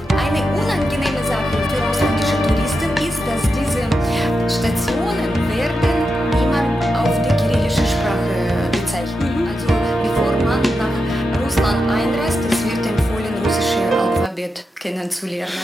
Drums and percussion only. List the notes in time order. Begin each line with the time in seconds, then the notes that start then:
0.10 kick, floor tom
0.82 floor tom
1.06 cross-stick
1.53 floor tom
2.01 floor tom
2.49 kick
2.72 floor tom
2.97 cross-stick
3.44 kick
3.68 floor tom
3.92 kick, floor tom
4.64 floor tom
4.88 cross-stick
5.35 floor tom
5.83 kick, floor tom
6.33 kick
6.82 snare
7.06 high tom
7.30 mid tom
7.54 floor tom
7.78 kick, floor tom, crash
8.49 floor tom
8.73 snare
9.21 floor tom
9.69 kick, floor tom
10.40 floor tom
10.64 snare
11.35 floor tom
11.57 kick, floor tom
12.28 floor tom
12.52 snare
12.98 kick, floor tom
13.45 floor tom
14.16 floor tom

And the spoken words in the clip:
Eine unangenehme Sache für ausländische Touristen ist, dass diese Stationen werden immer auf die kyrillische Sprache bezeichnet. Mhm. Also bevor man nach Russland einreist, es wird empfohlen, russische Alphabet kennenzulernen.